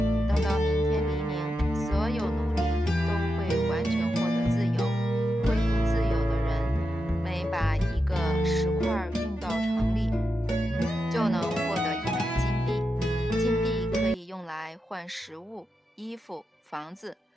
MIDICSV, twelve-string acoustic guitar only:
0, 0, Header, 1, 2, 480
1, 0, Start_track
1, 0, Tempo, 636267
1, 251, Time_signature, 4, 2, 24, 8
1, 3611, Tempo, 666667
1, 7931, Tempo, 625000
1, 10507, End_track
2, 0, Start_track
2, 0, Title_t, "Twelve-string acoustic guitar"
2, 0, Program_c, 0, 25
2, 0, Note_on_c, 0, 74, 98
2, 270, Note_off_c, 0, 74, 0
2, 275, Note_on_c, 0, 69, 93
2, 315, Note_off_c, 0, 69, 0
2, 320, Note_on_c, 0, 67, 78
2, 361, Note_off_c, 0, 67, 0
2, 376, Note_on_c, 0, 69, 89
2, 1941, Note_on_c, 0, 65, 88
2, 1981, Note_off_c, 0, 69, 0
2, 2161, Note_off_c, 0, 65, 0
2, 2164, Note_on_c, 0, 67, 89
2, 2642, Note_on_c, 0, 70, 98
2, 2654, Note_off_c, 0, 67, 0
2, 2889, Note_off_c, 0, 70, 0
2, 2903, Note_on_c, 0, 73, 100
2, 3134, Note_off_c, 0, 73, 0
2, 3137, Note_on_c, 0, 74, 105
2, 3607, Note_off_c, 0, 74, 0
2, 3610, Note_on_c, 0, 70, 86
2, 4098, Note_off_c, 0, 70, 0
2, 4098, Note_on_c, 0, 64, 83
2, 5786, Note_off_c, 0, 64, 0
2, 5789, Note_on_c, 0, 67, 72
2, 5852, Note_off_c, 0, 67, 0
2, 6039, Note_on_c, 0, 69, 77
2, 6483, Note_off_c, 0, 69, 0
2, 6523, Note_on_c, 0, 73, 76
2, 6585, Note_off_c, 0, 73, 0
2, 6752, Note_on_c, 0, 74, 85
2, 6802, Note_off_c, 0, 74, 0
2, 6944, Note_on_c, 0, 77, 61
2, 6988, Note_off_c, 0, 77, 0
2, 7004, Note_on_c, 0, 76, 79
2, 7442, Note_off_c, 0, 76, 0
2, 7717, Note_on_c, 0, 73, 75
2, 7948, Note_off_c, 0, 73, 0
2, 7954, Note_on_c, 0, 75, 85
2, 8292, Note_off_c, 0, 75, 0
2, 8292, Note_on_c, 0, 73, 85
2, 8399, Note_off_c, 0, 73, 0
2, 8421, Note_on_c, 0, 76, 86
2, 8472, Note_off_c, 0, 76, 0
2, 8486, Note_on_c, 0, 75, 74
2, 8524, Note_off_c, 0, 75, 0
2, 8528, Note_on_c, 0, 76, 90
2, 8666, Note_off_c, 0, 76, 0
2, 8679, Note_on_c, 0, 78, 100
2, 8913, Note_off_c, 0, 78, 0
2, 8916, Note_on_c, 0, 80, 101
2, 8956, Note_off_c, 0, 80, 0
2, 8963, Note_on_c, 0, 78, 80
2, 9008, Note_off_c, 0, 78, 0
2, 9014, Note_on_c, 0, 80, 100
2, 9360, Note_off_c, 0, 80, 0
2, 9643, Note_on_c, 0, 68, 85
2, 9874, Note_off_c, 0, 68, 0
2, 9878, Note_on_c, 0, 69, 85
2, 10356, Note_on_c, 0, 73, 100
2, 10357, Note_off_c, 0, 69, 0
2, 10507, Note_off_c, 0, 73, 0
2, 10507, End_track
0, 0, End_of_file